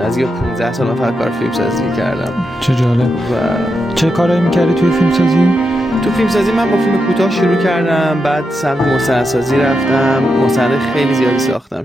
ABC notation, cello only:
X:1
M:4/4
L:1/8
Q:1/4=83
K:Cdor
V:1 name="Cello"
F,2 B,4- B, z | z A, G,2 C4 | B,4 F,4 | z2 C2 B,2 C2 |]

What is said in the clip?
نزدیک 15 سال من فقط کار فیلم سازی کردم. چه جالب. و چه کارایی می‌کردی توی فیلم سازی تو فیلم سازی من با فیلم کوتاه شروع کردم بعد سمت مستندسازی رفتم. مستند خیلی زیادی ساختم